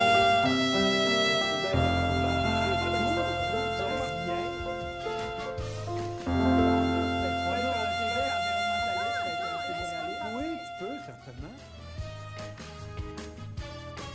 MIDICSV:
0, 0, Header, 1, 3, 480
1, 0, Start_track
1, 0, Key_signature, -1, "major"
1, 0, Tempo, 1209677
1, 179, Tempo, 1307190
1, 659, Time_signature, 3, 2, 24, 8
1, 659, Tempo, 1415094
1, 1139, Tempo, 1500000
1, 1619, Tempo, 1608579
1, 2099, Tempo, 1578947
1, 4022, End_track
2, 0, Start_track
2, 0, Title_t, "Violin"
2, 0, Program_c, 0, 40
2, 0, Note_on_c, 0, 77, 104
2, 177, Note_on_c, 0, 76, 98
2, 182, Note_off_c, 0, 77, 0
2, 658, Note_off_c, 0, 76, 0
2, 662, Note_on_c, 0, 77, 75
2, 1847, Note_off_c, 0, 77, 0
2, 2096, Note_on_c, 0, 77, 73
2, 3511, Note_off_c, 0, 77, 0
2, 4022, End_track
3, 0, Start_track
3, 0, Title_t, "Grand piano"
3, 0, Program_c, 1, 0
3, 0, Control_c, 1, 64, 127
3, 0, Note_on_c, 1, 46, 73
3, 0, Note_on_c, 1, 55, 55
3, 0, Note_on_c, 1, 58, 56
3, 57, Note_on_c, 1, 67, 55
3, 129, Note_off_c, 1, 58, 0
3, 164, Note_off_c, 1, 46, 0
3, 172, Note_on_c, 1, 48, 64
3, 178, Note_off_c, 1, 67, 0
3, 186, Control_c, 1, 64, 0
3, 190, Note_off_c, 1, 55, 0
3, 259, Control_c, 1, 64, 127
3, 287, Note_on_c, 1, 55, 52
3, 405, Note_on_c, 1, 58, 47
3, 481, Note_off_c, 1, 55, 0
3, 532, Note_on_c, 1, 67, 47
3, 605, Note_off_c, 1, 58, 0
3, 641, Note_off_c, 1, 48, 0
3, 649, Note_on_c, 1, 29, 50
3, 650, Note_on_c, 1, 41, 53
3, 658, Note_off_c, 1, 67, 0
3, 667, Control_c, 1, 64, 0
3, 745, Control_c, 1, 64, 127
3, 772, Note_on_c, 1, 48, 42
3, 893, Note_on_c, 1, 57, 48
3, 966, Note_off_c, 1, 48, 0
3, 1015, Note_on_c, 1, 65, 44
3, 1088, Note_off_c, 1, 57, 0
3, 1137, Note_on_c, 1, 72, 47
3, 1208, Note_off_c, 1, 65, 0
3, 1254, Note_on_c, 1, 69, 45
3, 1327, Note_off_c, 1, 72, 0
3, 1374, Note_on_c, 1, 72, 46
3, 1446, Note_off_c, 1, 69, 0
3, 1494, Note_on_c, 1, 65, 43
3, 1569, Note_off_c, 1, 72, 0
3, 1615, Note_on_c, 1, 72, 41
3, 1688, Note_off_c, 1, 65, 0
3, 1733, Note_on_c, 1, 69, 46
3, 1807, Note_off_c, 1, 72, 0
3, 1853, Note_on_c, 1, 72, 44
3, 1930, Note_off_c, 1, 69, 0
3, 1976, Note_on_c, 1, 65, 41
3, 2049, Note_off_c, 1, 72, 0
3, 2083, Note_off_c, 1, 29, 0
3, 2084, Note_off_c, 1, 41, 0
3, 2094, Note_on_c, 1, 41, 57
3, 2097, Note_off_c, 1, 65, 0
3, 2108, Control_c, 1, 64, 0
3, 2114, Note_on_c, 1, 48, 46
3, 2132, Note_on_c, 1, 57, 47
3, 2151, Note_on_c, 1, 60, 49
3, 2169, Control_c, 1, 64, 127
3, 2170, Note_on_c, 1, 65, 50
3, 2190, Note_on_c, 1, 69, 49
3, 3509, Note_off_c, 1, 41, 0
3, 3529, Note_off_c, 1, 48, 0
3, 3547, Note_off_c, 1, 57, 0
3, 3566, Note_off_c, 1, 60, 0
3, 3585, Note_off_c, 1, 65, 0
3, 3605, Note_off_c, 1, 69, 0
3, 4022, End_track
0, 0, End_of_file